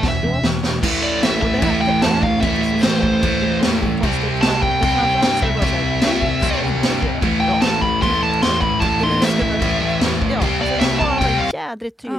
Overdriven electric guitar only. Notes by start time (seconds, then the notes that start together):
0.04 E2 B2
0.23 E2 B2
0.43 E2 B2
0.63 E2 B2
0.82 A2 E3 A3
1.60 A2 E3 A3
2.42 A2 E3 A3
3.22 A2 E3 A3
4.03 C3 G3 C4
4.82 C3 G3 C4
5.62 C3 G3 C4
6.41 C3 G3 C4
7.22 A2 E3 A3
8.01 A2 E3 A3
8.81 A2 E3 A3
9.60 A2 E3 A3
10.40 C3 G3 C4
11.20 C3 G3 C4